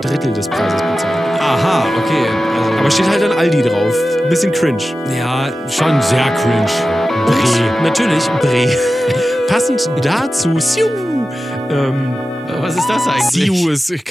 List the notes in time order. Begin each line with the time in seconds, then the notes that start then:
0.04 E3 B3 D4 F#4 G#4
0.52 G#4 E5
0.97 G#4 E5
1.40 G#4 E5
1.84 E4 C#5
2.28 E4 C#5
2.71 E4 C#5
3.15 B4
5.32 B3 D4 E4 F#4 G#4
5.79 G#4 E5
6.22 G#4 E5
6.66 G#4 E5
7.10 E4 C#5
7.53 E4 C#5
7.97 E4 C#5
8.41 B4
10.55 B2 C#4 D#4 F#4 A4
12.78 B5
13.21 G#5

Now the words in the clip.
Drittel des Preises bezahlt. Aha, okay. Also, Aber steht halt dann Aldi drauf. Bisschen cringe. ja, schon sehr cringe. Bre. Und natürlich Bre. Passend dazu, Siu, ähm, Was ist das eigentlich? Siu ist,